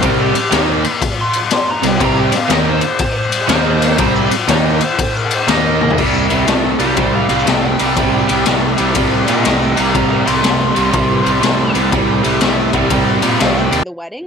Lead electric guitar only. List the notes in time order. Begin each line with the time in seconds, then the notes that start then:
0.06 A#4
0.23 G4
0.38 G4
1.21 C6
1.53 C6
1.70 A#5
1.88 G5
2.04 A#5
2.20 G5
2.37 F5
2.52 D#5
2.69 C5
4.50 D#5
4.83 C5
5.17 A#4
5.35 C5
5.51 D#5
5.66 D#5
6.81 G4
6.99 C5
7.15 F5
7.48 G5
7.63 G5
9.29 D#5 G5
9.46 D#5 G5
9.62 D#5 G5
9.79 F5 A#5
9.94 F5 A#5
10.10 F5 A#5
10.28 C6
13.42 F5
13.59 G5